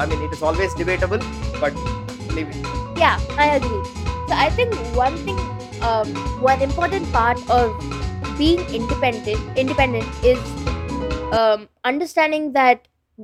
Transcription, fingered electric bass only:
0, 0, Header, 1, 2, 480
1, 0, Start_track
1, 0, Key_signature, 4, "major"
1, 0, Tempo, 440205
1, 108, Time_signature, 4, 2, 24, 8
1, 12399, End_track
2, 0, Start_track
2, 0, Title_t, "Fingered electric bass"
2, 0, Program_c, 0, 33
2, 0, Note_on_c, 0, 40, 84
2, 97, Note_off_c, 0, 40, 0
2, 117, Note_on_c, 0, 40, 92
2, 322, Note_off_c, 0, 40, 0
2, 483, Note_on_c, 0, 40, 79
2, 787, Note_off_c, 0, 40, 0
2, 825, Note_on_c, 0, 35, 88
2, 1035, Note_off_c, 0, 35, 0
2, 1078, Note_on_c, 0, 42, 88
2, 1283, Note_off_c, 0, 42, 0
2, 1307, Note_on_c, 0, 37, 77
2, 1836, Note_off_c, 0, 37, 0
2, 1912, Note_on_c, 0, 37, 83
2, 2011, Note_off_c, 0, 37, 0
2, 2031, Note_on_c, 0, 44, 94
2, 2238, Note_off_c, 0, 44, 0
2, 2402, Note_on_c, 0, 44, 76
2, 2706, Note_off_c, 0, 44, 0
2, 2759, Note_on_c, 0, 35, 87
2, 2963, Note_off_c, 0, 35, 0
2, 2992, Note_on_c, 0, 45, 93
2, 3199, Note_off_c, 0, 45, 0
2, 3232, Note_on_c, 0, 40, 77
2, 3439, Note_off_c, 0, 40, 0
2, 3468, Note_on_c, 0, 37, 64
2, 3683, Note_off_c, 0, 37, 0
2, 3708, Note_on_c, 0, 39, 71
2, 3923, Note_off_c, 0, 39, 0
2, 3949, Note_on_c, 0, 40, 90
2, 4157, Note_off_c, 0, 40, 0
2, 4314, Note_on_c, 0, 40, 78
2, 4621, Note_off_c, 0, 40, 0
2, 4661, Note_on_c, 0, 35, 92
2, 4872, Note_off_c, 0, 35, 0
2, 4903, Note_on_c, 0, 42, 90
2, 5114, Note_off_c, 0, 42, 0
2, 5148, Note_on_c, 0, 37, 74
2, 5677, Note_off_c, 0, 37, 0
2, 5756, Note_on_c, 0, 42, 77
2, 5853, Note_off_c, 0, 42, 0
2, 5866, Note_on_c, 0, 44, 94
2, 6075, Note_off_c, 0, 44, 0
2, 6233, Note_on_c, 0, 44, 75
2, 6541, Note_off_c, 0, 44, 0
2, 6586, Note_on_c, 0, 44, 84
2, 6796, Note_off_c, 0, 44, 0
2, 6821, Note_on_c, 0, 45, 84
2, 7033, Note_off_c, 0, 45, 0
2, 7070, Note_on_c, 0, 40, 81
2, 7598, Note_off_c, 0, 40, 0
2, 7675, Note_on_c, 0, 40, 87
2, 7773, Note_off_c, 0, 40, 0
2, 7785, Note_on_c, 0, 40, 98
2, 7995, Note_off_c, 0, 40, 0
2, 8154, Note_on_c, 0, 40, 80
2, 8463, Note_off_c, 0, 40, 0
2, 8511, Note_on_c, 0, 35, 90
2, 8719, Note_off_c, 0, 35, 0
2, 8750, Note_on_c, 0, 42, 87
2, 8958, Note_off_c, 0, 42, 0
2, 8986, Note_on_c, 0, 37, 75
2, 9517, Note_off_c, 0, 37, 0
2, 9593, Note_on_c, 0, 37, 81
2, 9693, Note_off_c, 0, 37, 0
2, 9707, Note_on_c, 0, 44, 96
2, 9917, Note_off_c, 0, 44, 0
2, 10083, Note_on_c, 0, 44, 77
2, 10388, Note_off_c, 0, 44, 0
2, 10437, Note_on_c, 0, 44, 86
2, 10643, Note_off_c, 0, 44, 0
2, 10669, Note_on_c, 0, 45, 86
2, 10878, Note_off_c, 0, 45, 0
2, 10908, Note_on_c, 0, 37, 76
2, 11118, Note_off_c, 0, 37, 0
2, 11149, Note_on_c, 0, 35, 81
2, 11469, Note_off_c, 0, 35, 0
2, 11524, Note_on_c, 0, 39, 81
2, 11619, Note_off_c, 0, 39, 0
2, 11635, Note_on_c, 0, 40, 98
2, 11842, Note_off_c, 0, 40, 0
2, 11875, Note_on_c, 0, 37, 83
2, 12291, Note_off_c, 0, 37, 0
2, 12346, Note_on_c, 0, 41, 82
2, 12399, Note_off_c, 0, 41, 0
2, 12399, End_track
0, 0, End_of_file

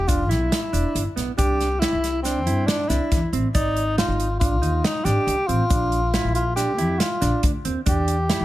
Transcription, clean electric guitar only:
0, 0, Header, 1, 2, 480
1, 0, Start_track
1, 0, Tempo, 432277
1, 1533, Time_signature, 5, 2, 24, 8
1, 9381, End_track
2, 0, Start_track
2, 0, Title_t, "Clean electric guitar"
2, 0, Program_c, 0, 27
2, 87, Note_on_c, 0, 62, 74
2, 252, Note_off_c, 0, 62, 0
2, 324, Note_on_c, 0, 64, 66
2, 653, Note_off_c, 0, 64, 0
2, 810, Note_on_c, 0, 62, 81
2, 1137, Note_off_c, 0, 62, 0
2, 1289, Note_on_c, 0, 59, 65
2, 1453, Note_off_c, 0, 59, 0
2, 1529, Note_on_c, 0, 62, 83
2, 1856, Note_off_c, 0, 62, 0
2, 2016, Note_on_c, 0, 64, 75
2, 2341, Note_off_c, 0, 64, 0
2, 2502, Note_on_c, 0, 62, 72
2, 2662, Note_off_c, 0, 62, 0
2, 2738, Note_on_c, 0, 64, 71
2, 3062, Note_off_c, 0, 64, 0
2, 3219, Note_on_c, 0, 62, 74
2, 3543, Note_off_c, 0, 62, 0
2, 3697, Note_on_c, 0, 60, 67
2, 3859, Note_off_c, 0, 60, 0
2, 3938, Note_on_c, 0, 74, 82
2, 4263, Note_off_c, 0, 74, 0
2, 4414, Note_on_c, 0, 63, 72
2, 4739, Note_off_c, 0, 63, 0
2, 4894, Note_on_c, 0, 62, 67
2, 5057, Note_off_c, 0, 62, 0
2, 5128, Note_on_c, 0, 63, 62
2, 5456, Note_off_c, 0, 63, 0
2, 5613, Note_on_c, 0, 62, 72
2, 5939, Note_off_c, 0, 62, 0
2, 6092, Note_on_c, 0, 60, 59
2, 6255, Note_off_c, 0, 60, 0
2, 6328, Note_on_c, 0, 62, 79
2, 6656, Note_off_c, 0, 62, 0
2, 6817, Note_on_c, 0, 64, 79
2, 7141, Note_off_c, 0, 64, 0
2, 7290, Note_on_c, 0, 62, 73
2, 7454, Note_off_c, 0, 62, 0
2, 7532, Note_on_c, 0, 64, 68
2, 7858, Note_off_c, 0, 64, 0
2, 8008, Note_on_c, 0, 62, 76
2, 8335, Note_off_c, 0, 62, 0
2, 8494, Note_on_c, 0, 60, 66
2, 8656, Note_off_c, 0, 60, 0
2, 8727, Note_on_c, 0, 62, 78
2, 9054, Note_off_c, 0, 62, 0
2, 9208, Note_on_c, 0, 64, 74
2, 9381, Note_off_c, 0, 64, 0
2, 9381, End_track
0, 0, End_of_file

